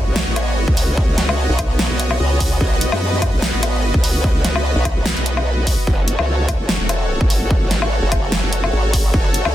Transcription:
0.00 5.83 B3 medium
0.00 5.83 F#4 medium
0.00 2.57 C#5 medium
0.00 5.83 D#5 medium
0.06 0.25 B1 loud
0.16 snare loud
0.27 0.66 A1 loud
0.36 closed hi-hat medium
0.36 low woodblock medium
0.68 1.48 C#2 loud
0.68 kick loud
0.77 open hi-hat medium
0.97 kick loud
1.18 snare medium
1.18 closed hi-hat medium
1.29 low woodblock medium
1.49 1.88 B1 loud
1.59 kick medium
1.59 closed hi-hat medium
1.59 low woodblock medium
1.79 snare loud
1.90 2.18 B1 medium
2.00 closed hi-hat medium
2.11 low woodblock medium
2.20 2.59 C#2 loud
2.40 kick medium
2.40 open hi-hat medium
2.61 2.90 B1 loud
2.61 5.84 B4 medium
2.61 kick loud
2.81 closed hi-hat medium
2.92 3.31 F#2 loud
2.92 low woodblock medium
3.22 kick medium
3.22 closed hi-hat medium
3.22 low woodblock medium
3.33 3.52 B1 loud
3.42 snare loud
3.53 3.92 A1 loud
3.63 closed hi-hat medium
3.63 low woodblock medium
3.94 4.74 C#2 loud
3.94 kick loud
4.04 open hi-hat loud
4.24 kick loud
4.45 snare medium
4.45 closed hi-hat medium
4.56 low woodblock medium
4.76 4.94 B1 loud
4.85 kick medium
4.85 closed hi-hat medium
4.85 low woodblock medium
4.96 5.15 B1 loud
5.06 snare loud
5.17 5.76 B1 loud
5.17 closed hi-hat soft
5.26 closed hi-hat medium
5.37 low woodblock medium
5.67 kick medium
5.67 open hi-hat loud
5.87 6.17 F#1 loud
5.87 9.54 F#4 medium
5.87 9.54 A4 medium
5.87 9.54 C#5 medium
5.87 kick loud
6.08 closed hi-hat medium
6.19 6.58 C#2 loud
6.19 low woodblock medium
6.49 kick medium
6.49 closed hi-hat medium
6.49 low woodblock medium
6.60 6.78 F#1 loud
6.69 snare loud
6.80 7.19 E1 loud
6.89 closed hi-hat medium
6.89 low woodblock medium
7.21 8.01 G#1 loud
7.21 kick loud
7.30 open hi-hat medium
7.51 kick loud
7.71 snare medium
7.71 closed hi-hat medium
7.82 low woodblock medium
8.02 8.41 F#1 loud
8.12 kick medium
8.12 closed hi-hat medium
8.12 low woodblock medium
8.32 snare loud
8.43 8.71 F#1 loud
8.53 closed hi-hat medium
8.64 low woodblock medium
8.73 9.12 G#1 loud
8.93 kick medium
8.93 open hi-hat loud
9.14 9.44 F#1 loud
9.14 kick loud
9.34 closed hi-hat medium
9.45 9.54 C#2 medium
9.45 low woodblock medium

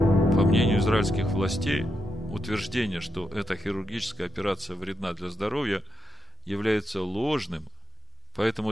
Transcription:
0.00 6.12 E2 medium
0.00 0.13 G2 medium
0.00 6.12 B2 medium
0.00 7.53 E3 medium
0.00 6.00 E4 medium
0.00 6.00 B4 medium
0.00 6.00 F#5 medium
0.00 6.03 F#5 medium

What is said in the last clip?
По мнению израильских властей, утверждение, что эта хирургическая операция вредна для здоровья, является ложным, поэтому